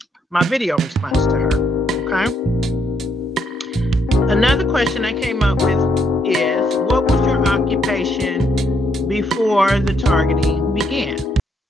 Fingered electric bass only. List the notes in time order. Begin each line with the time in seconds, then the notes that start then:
1.15 G#1
2.27 muted fingered electric bass stroke
2.46 A#1
3.75 A#1
4.12 C2
5.24 muted fingered electric bass stroke
5.42 C2
5.61 F1
7.09 A#1
8.21 muted fingered electric bass stroke
8.40 C2
9.70 C2
10.06 C#2
11.19 muted fingered electric bass stroke
11.37 C#2